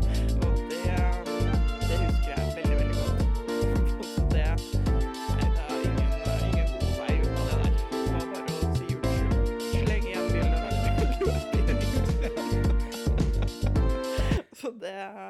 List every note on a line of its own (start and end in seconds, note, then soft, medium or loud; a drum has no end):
0.00 0.37 A1 medium
0.00 0.39 C4 medium
0.00 0.39 E4 medium
0.00 0.39 G4 medium
0.00 0.40 A4 medium
0.00 closed hi-hat soft
0.14 closed hi-hat medium
0.29 closed hi-hat medium
0.42 0.53 G1 medium
0.42 1.22 A#3 medium
0.42 1.22 D4 medium
0.42 1.23 F4 medium
0.42 1.22 A#4 medium
0.42 1.23 A#4 medium
0.42 kick loud
0.42 closed hi-hat medium
0.56 closed hi-hat medium
0.70 open hi-hat loud
0.84 0.95 F1 medium
0.84 closed hi-hat soft
0.97 kick loud
0.97 closed hi-hat medium
1.12 closed hi-hat medium
1.25 2.61 A#3 medium
1.25 2.62 D4 medium
1.25 2.62 F4 medium
1.25 2.62 A4 medium
1.25 1.47 D5 loud
1.25 open hi-hat medium
1.40 1.50 G1 medium
1.40 closed hi-hat soft
1.47 1.54 G5 medium
1.52 2.36 F5 loud
1.52 kick loud
1.52 closed hi-hat medium
1.68 closed hi-hat soft
1.81 1.92 G1 medium
1.81 open hi-hat loud
1.95 2.06 G1 medium
1.95 closed hi-hat soft
2.09 kick loud
2.09 closed hi-hat medium
2.23 closed hi-hat medium
2.36 2.48 D2 medium
2.36 2.64 E5 medium
2.36 open hi-hat medium
2.50 closed hi-hat soft
2.64 3.45 A#3 medium
2.64 3.45 D4 medium
2.64 3.45 F4 medium
2.64 3.46 A4 medium
2.64 3.06 D5 loud
2.64 muted picked electric bass stroke soft
2.64 kick loud
2.64 closed hi-hat medium
2.79 3.00 G1 medium
2.79 closed hi-hat soft
2.93 open hi-hat loud
3.06 3.17 F1 medium
3.06 3.20 C5 medium
3.06 closed hi-hat medium
3.20 4.04 A#4 medium
3.20 kick loud
3.20 closed hi-hat medium
3.35 closed hi-hat medium
3.47 4.83 A#3 medium
3.47 4.84 D4 medium
3.47 4.84 F4 medium
3.47 4.84 A#4 medium
3.47 open hi-hat medium
3.61 3.73 G1 medium
3.61 closed hi-hat medium
3.75 kick loud
3.75 closed hi-hat medium
3.89 closed hi-hat soft
4.03 open hi-hat loud
4.17 4.39 D2 medium
4.17 kick medium
4.17 closed hi-hat soft
4.30 kick loud
4.30 closed hi-hat medium
4.45 4.56 G1 medium
4.45 closed hi-hat soft
4.58 open hi-hat medium
4.73 4.84 G1 medium
4.73 closed hi-hat medium
4.86 4.98 A1 medium
4.86 5.67 C4 medium
4.86 5.67 E4 medium
4.86 5.67 G4 medium
4.86 5.67 A4 medium
4.86 5.68 A4 medium
4.86 kick loud
4.86 closed hi-hat medium
5.01 closed hi-hat medium
5.14 open hi-hat loud
5.29 5.39 G1 loud
5.29 closed hi-hat medium
5.41 kick loud
5.41 closed hi-hat medium
5.56 closed hi-hat soft
5.69 7.05 C4 medium
5.69 7.06 E4 medium
5.69 7.06 G4 medium
5.69 7.06 A4 medium
5.69 5.98 C5 medium
5.69 open hi-hat medium
5.84 5.95 A1 medium
5.84 closed hi-hat medium
5.98 6.82 E5 loud
5.98 kick loud
5.98 closed hi-hat medium
6.12 closed hi-hat medium
6.25 6.37 A1 medium
6.25 open hi-hat medium
6.39 6.50 A1 medium
6.39 closed hi-hat soft
6.53 kick loud
6.53 closed hi-hat medium
6.67 closed hi-hat medium
6.80 6.92 E1 medium
6.80 7.09 D5 medium
6.80 open hi-hat medium
6.94 closed hi-hat soft
7.08 7.89 C4 medium
7.08 7.89 E4 medium
7.08 7.89 G4 medium
7.08 7.90 A4 medium
7.08 7.16 C5 medium
7.08 muted picked electric bass stroke soft
7.08 kick loud
7.08 closed hi-hat medium
7.16 7.23 A#4 medium
7.23 7.44 A1 medium
7.23 7.51 C5 medium
7.23 closed hi-hat medium
7.36 open hi-hat medium
7.50 7.61 G1 medium
7.50 7.64 A#4 medium
7.50 closed hi-hat medium
7.64 8.48 A4 medium
7.64 kick loud
7.64 closed hi-hat medium
7.78 closed hi-hat medium
7.91 9.00 C4 medium
7.91 9.01 E4 medium
7.91 9.01 G4 medium
7.91 9.01 A4 medium
7.91 open hi-hat medium
8.06 8.17 A1 medium
8.06 closed hi-hat medium
8.20 closed hi-hat medium
8.35 closed hi-hat soft
8.48 open hi-hat loud
8.48 high tom medium
8.61 8.73 E2 medium
8.61 closed hi-hat soft
8.75 closed hi-hat medium
8.75 mid tom medium
8.89 closed hi-hat soft
8.89 mid tom medium
9.03 9.14 A1 medium
9.03 9.28 C4 medium
9.03 9.28 E4 medium
9.03 9.28 G4 medium
9.03 9.28 C5 medium
9.03 open hi-hat medium
9.16 9.28 G1 medium
9.16 closed hi-hat medium
9.16 mid tom medium
9.30 9.42 G1 medium
9.30 10.11 A#3 medium
9.30 10.11 D4 medium
9.30 10.12 F4 medium
9.30 10.12 A#4 medium
9.30 10.11 A#4 medium
9.30 kick loud
9.30 closed hi-hat medium
9.46 closed hi-hat medium
9.60 open hi-hat loud
9.73 9.84 F1 loud
9.73 closed hi-hat medium
9.87 kick loud
9.87 snare loud
9.87 closed hi-hat medium
10.01 closed hi-hat medium
10.14 11.50 A#3 medium
10.14 11.50 D4 medium
10.14 11.51 F4 medium
10.14 11.51 A4 medium
10.14 10.43 D5 medium
10.14 open hi-hat medium
10.29 10.39 G1 medium
10.29 closed hi-hat medium
10.42 11.26 F5 loud
10.42 kick loud
10.42 closed hi-hat medium
10.56 closed hi-hat medium
10.71 10.81 G1 medium
10.71 open hi-hat medium
10.84 10.95 G1 medium
10.84 closed hi-hat soft
10.98 kick loud
10.98 snare loud
10.98 closed hi-hat medium
11.13 closed hi-hat medium
11.25 11.37 D2 medium
11.25 11.52 E5 medium
11.25 open hi-hat medium
11.40 closed hi-hat medium
11.53 12.33 A#3 medium
11.53 12.34 D4 medium
11.53 12.34 F4 medium
11.53 12.34 A4 medium
11.53 11.96 D5 loud
11.53 muted picked electric bass stroke soft
11.53 kick loud
11.53 closed hi-hat medium
11.67 11.89 G1 medium
11.67 snare soft
11.67 closed hi-hat soft
11.81 open hi-hat loud
11.95 12.06 F1 loud
11.95 12.09 C5 medium
11.95 closed hi-hat medium
12.09 12.92 A#4 medium
12.09 kick loud
12.09 snare loud
12.09 closed hi-hat medium
12.24 closed hi-hat medium
12.36 13.72 A#3 medium
12.36 13.72 D4 medium
12.36 13.73 F4 medium
12.36 13.73 A#4 medium
12.36 open hi-hat medium
12.50 12.62 G1 medium
12.50 closed hi-hat soft
12.64 kick loud
12.64 closed hi-hat medium
12.80 closed hi-hat soft
12.92 open hi-hat loud
13.06 13.28 D2 medium
13.06 kick medium
13.06 closed hi-hat soft
13.20 kick loud
13.20 snare loud
13.20 closed hi-hat medium
13.33 13.45 G1 medium
13.33 closed hi-hat medium
13.48 open hi-hat medium
13.62 13.73 G1 medium
13.62 closed hi-hat medium
13.75 13.87 A1 loud
13.75 14.38 C4 medium
13.75 14.38 E4 medium
13.75 14.38 G4 medium
13.75 14.38 A4 medium
13.75 14.38 C5 loud
13.75 kick loud
13.75 closed hi-hat medium
13.89 closed hi-hat medium
14.04 open hi-hat loud
14.17 14.28 G1 loud
14.17 closed hi-hat soft
14.31 kick loud
14.31 snare loud
14.31 closed hi-hat medium